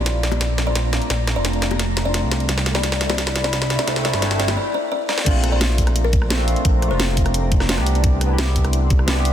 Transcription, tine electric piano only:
0.00 0.38 A3 medium
0.00 0.39 C4 medium
0.00 0.40 D4 medium
0.00 0.41 F4 medium
0.63 1.07 A3 medium
0.63 1.08 C4 medium
0.68 1.09 D4 medium
0.68 1.10 F4 medium
1.32 1.76 A3 medium
1.32 1.77 C4 medium
1.37 1.79 D4 medium
1.37 1.80 F4 medium
2.02 2.46 A3 medium
2.02 2.47 C4 medium
2.07 2.48 D4 medium
2.07 2.49 F4 medium
2.71 2.80 A3 medium
2.71 2.82 C4 medium
2.76 2.83 D4 medium
2.76 2.84 E4 medium
3.06 3.15 A3 medium
3.06 3.16 C4 medium
3.11 3.17 D4 medium
3.11 3.19 E4 medium
3.41 3.50 A3 medium
3.41 3.51 C4 medium
3.45 3.52 D4 medium
3.45 3.53 E4 medium
3.75 3.83 A3 medium
3.75 3.85 C4 medium
3.80 3.87 D4 medium
3.80 3.88 E4 medium
3.84 4.00 A3 medium
3.84 4.03 C4 medium
3.89 4.04 D4 medium
3.89 4.05 E4 medium
4.01 4.18 A3 medium
4.01 4.20 C4 medium
4.06 4.21 D4 medium
4.06 4.23 E4 medium
4.19 4.35 A3 medium
4.19 4.37 C4 medium
4.23 4.39 D4 medium
4.23 4.40 E4 medium
4.36 4.54 A3 medium
4.36 4.55 C4 medium
4.41 4.56 D4 medium
4.41 4.57 E4 medium
5.24 5.48 A3 loud
5.24 5.49 C4 medium
5.24 5.49 D4 medium
5.24 5.50 F4 loud
5.49 6.27 A3 medium
5.49 6.28 C4 medium
5.53 6.29 D4 medium
5.53 6.30 F4 medium
6.29 6.34 A3 medium
6.29 6.37 C4 medium
6.29 6.37 D4 medium
6.29 6.38 F4 medium
6.35 6.86 A3 medium
6.35 6.88 C4 medium
6.40 6.89 D4 medium
6.40 6.91 F4 loud
6.88 7.65 A3 medium
6.88 7.66 C4 medium
6.92 7.68 D4 medium
6.92 7.69 F4 medium
7.67 7.75 A3 medium
7.67 7.75 C4 medium
7.67 7.75 D4 medium
7.67 7.77 F4 loud
7.74 8.25 B3 medium
7.74 8.27 D4 medium
7.79 8.28 E4 medium
7.79 8.29 G4 loud
8.26 9.04 B3 medium
8.26 9.05 D4 medium
8.31 9.06 E4 medium
8.31 9.07 G4 medium
9.06 9.12 B3 medium
9.06 9.14 D4 medium
9.06 9.15 E4 medium
9.06 9.15 G4 medium
9.13 9.32 B3 medium
9.13 9.32 D4 medium
9.18 9.32 E4 medium
9.18 9.32 G4 medium

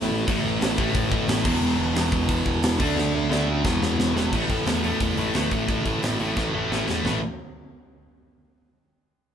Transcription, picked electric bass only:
0.10 0.26 A1 medium
0.28 0.43 A1 loud
0.44 0.60 A1 medium
0.61 0.77 A1 loud
0.78 0.94 A1 loud
0.95 1.11 A1 medium
1.12 1.27 A1 medium
1.28 1.44 A1 loud
1.46 1.60 E1 loud
1.61 1.77 E1 loud
1.78 1.94 E1 medium
1.95 2.11 E1 loud
2.12 2.28 E1 loud
2.29 2.45 E1 loud
2.46 2.61 E1 medium
2.62 2.78 E1 loud
2.80 2.96 D2 medium
2.96 3.12 D2 loud
3.14 3.29 D2 medium
3.30 3.46 D2 loud
3.47 3.63 D2 medium
3.65 3.80 E1 medium
3.81 3.97 E1 loud
3.98 4.14 E1 loud
4.15 4.31 E1 medium
4.33 4.45 A1 medium
4.50 4.62 A2 medium
4.66 4.90 E2 medium
5.01 5.13 E1 medium
5.17 5.29 A1 medium
5.34 5.46 D2 medium
5.52 5.64 A1 medium
5.69 5.81 A1 medium
5.86 5.98 A1 medium
6.03 6.15 A1 medium
6.19 6.32 A1 medium
6.37 6.61 A1 medium
6.70 6.82 A1 medium
6.88 7.00 E2 medium
7.05 7.21 A1 medium

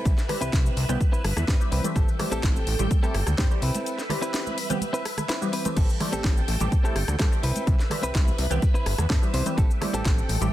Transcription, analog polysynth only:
0.28 0.86 E3 medium
0.28 0.86 G3 medium
0.28 0.86 C4 medium
0.28 0.86 G4 medium
0.28 0.86 B4 medium
0.89 0.98 E3 loud
0.89 0.98 G3 medium
0.89 0.98 B3 medium
0.89 0.98 C4 medium
0.89 0.98 G4 loud
1.60 1.81 E3 medium
1.60 1.81 G3 medium
1.60 1.81 B3 medium
1.60 1.81 C4 medium
1.60 1.82 G4 medium
1.84 2.17 E3 medium
1.84 2.17 G3 medium
1.84 2.17 A3 medium
1.84 2.17 C4 medium
1.84 2.17 G4 medium
2.19 2.76 E3 medium
2.19 2.76 G3 medium
2.19 2.77 A3 medium
2.19 2.77 C4 medium
2.19 2.77 G4 medium
2.79 3.00 E3 medium
2.79 3.00 G3 medium
2.79 3.00 A3 medium
2.79 3.00 C4 medium
2.79 3.01 G4 medium
3.03 3.17 E3 medium
3.03 3.17 G3 medium
3.03 3.18 A3 medium
3.03 3.18 C4 medium
3.03 3.18 G4 loud
3.38 3.48 E3 loud
3.38 3.48 G3 medium
3.38 3.48 A3 medium
3.38 3.48 C4 medium
3.38 3.48 G4 loud
3.51 3.61 E3 medium
3.51 3.61 G3 medium
3.51 3.61 A3 medium
3.51 3.61 C4 medium
3.51 3.61 G4 medium
4.09 4.67 E3 medium
4.09 4.67 G3 medium
4.09 4.67 C4 medium
4.09 4.67 G4 medium
4.09 4.67 B4 medium
4.69 4.79 E3 medium
4.69 4.79 G3 medium
4.69 4.79 B3 medium
4.69 4.79 C4 medium
4.69 4.79 G4 loud
5.41 5.62 E3 medium
5.41 5.62 G3 medium
5.41 5.62 B3 medium
5.41 5.63 C4 medium
5.41 5.63 G4 medium
5.65 5.98 E3 medium
5.65 5.98 G3 medium
5.65 5.98 A3 medium
5.65 5.98 C4 medium
5.65 5.98 G4 medium
6.00 6.57 E3 medium
6.00 6.57 G3 medium
6.00 6.58 A3 medium
6.00 6.58 C4 medium
6.00 6.58 G4 medium
6.60 6.81 E3 medium
6.60 6.81 G3 medium
6.60 6.82 A3 medium
6.60 6.82 C4 medium
6.60 6.82 G4 medium
6.84 6.99 E3 medium
6.84 6.99 G3 medium
6.84 6.99 A3 medium
6.84 6.99 C4 medium
6.84 6.99 G4 loud
7.19 7.29 E3 loud
7.19 7.29 G3 medium
7.19 7.29 A3 medium
7.19 7.29 C4 medium
7.19 7.29 G4 loud
7.31 7.42 E3 medium
7.31 7.42 G3 medium
7.31 7.42 A3 medium
7.31 7.42 C4 medium
7.31 7.42 G4 medium
7.90 8.48 E3 medium
7.90 8.48 G3 medium
7.90 8.48 C4 medium
7.90 8.48 G4 medium
7.90 8.48 B4 medium
8.50 8.59 E3 medium
8.50 8.60 G3 medium
8.50 8.60 B3 medium
8.50 8.60 C4 medium
8.50 8.60 G4 loud
9.22 9.43 E3 medium
9.22 9.43 G3 medium
9.22 9.43 B3 medium
9.22 9.43 C4 medium
9.22 9.43 G4 medium
9.46 9.79 E3 medium
9.46 9.79 G3 medium
9.46 9.79 A3 medium
9.46 9.79 C4 medium
9.46 9.79 G4 medium
9.81 10.38 E3 medium
9.81 10.38 G3 medium
9.81 10.38 A3 medium
9.81 10.39 C4 medium
9.81 10.39 G4 loud
10.41 10.53 E3 medium
10.41 10.53 G3 medium
10.41 10.53 A3 medium
10.41 10.53 C4 medium
10.41 10.53 G4 medium

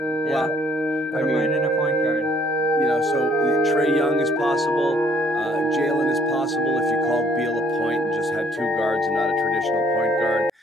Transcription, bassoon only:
0.00 1.00 D#3 soft
1.13 2.09 D#3 soft
2.22 3.19 D#3 soft
3.32 4.26 D#3 soft
4.38 5.32 D#3 soft
5.45 6.39 D#3 soft
6.51 7.42 D#3 soft
7.54 8.46 D#3 soft
8.57 9.52 D3 soft
9.64 10.50 D3 soft

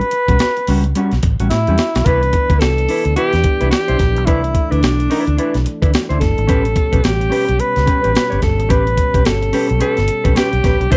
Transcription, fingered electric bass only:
0.29 0.38 B1 loud
0.68 0.92 C#2 medium
1.12 1.22 B1 medium
1.24 1.38 A1 medium
1.40 1.49 A1 medium
1.51 1.65 A2 loud
1.68 1.77 E2 medium
1.96 2.05 B1 medium
2.06 2.30 C2 loud
2.50 2.60 D2 medium
2.62 2.86 C2 medium
3.05 3.15 D2 medium
3.33 3.43 E2 medium
3.62 3.71 C2 medium
3.89 3.99 B1 medium
4.00 4.17 A#1 medium
4.17 4.28 B1 medium
4.28 4.52 C2 loud
4.72 4.81 D2 medium
4.83 5.07 B1 medium
5.28 5.37 D2 medium
5.55 5.64 B1 medium
5.83 5.92 D2 medium
6.10 6.20 D2 medium
6.21 6.36 G1 medium
6.38 6.49 G#1 medium
6.49 6.73 A1 loud
6.93 7.03 B1 medium
7.05 7.29 A1 medium
7.49 7.59 B1 medium
7.77 7.86 C#2 medium
8.05 8.14 A1 medium
8.32 8.42 G1 medium
8.43 8.59 G1 medium
8.59 8.69 G#1 loud
8.70 8.95 A1 medium
9.15 9.24 B1 medium
9.26 9.50 G1 medium
9.71 9.80 B1 medium
9.98 10.08 G1 medium
10.25 10.35 B1 medium
10.53 10.63 B1 medium
10.64 10.79 A#1 medium
10.80 10.90 B1 medium
10.92 10.97 C2 loud

